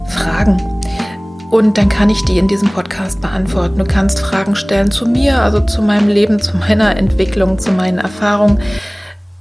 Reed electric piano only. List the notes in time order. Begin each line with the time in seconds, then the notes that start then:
Already playing: E3 F3 A3 C4 D4
0.13 F3 A3 C4
0.18 D#4 G4
1.79 F3 A3 B3
1.84 D4 G4
3.47 E3 A#3 C4
3.51 D4 G4
5.10 A3 C4 E4
5.15 D4 F4
6.81 G3 A3 C4
6.85 D#4 F4
8.45 G3 A3 B3
8.50 D4 F4